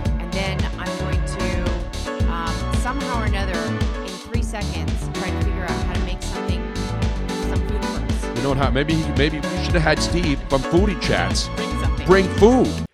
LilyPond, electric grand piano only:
\new Staff \with { instrumentName = "Electric grand piano" } { \time 4/4 \key d \major \tempo 4 = 112 r4. <fis d' e' cis''>4 <fis d' e' cis''>8 <fis d' e' cis''>16 r8 <b d' a' cis''>16~ | <b d' a' cis''>4. <b d' a' cis''>4 <b d' a' d''>8. <b d' a' cis''>16 r8 | r4. <e g d' fis'>4 <e g d' fis'>8 <e g d' fis'>16 r8 <g b d' a'>16~ | <g b d' a'>4. <g b d' a'>4 <g b d' b'>16 r8 <g b d' a'>16 <fis d' e' b'>16 r16 |
r4. <fis d' e' cis''>4 <fis d' e' cis''>8 <fis d' e' cis''>16 r8 <b d' a' cis''>16~ | <b d' a' cis''>4. <b d' a' cis''>4 <b d' a' d''>8. <b d' a' cis''>16 r8 | }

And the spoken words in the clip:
And then I'm going to um, somehow or another in three seconds try to figure out how to make something, some food for us. we know how. Maybe he, maybe we should have had Steve from Foodie Chats Bring something. bring food.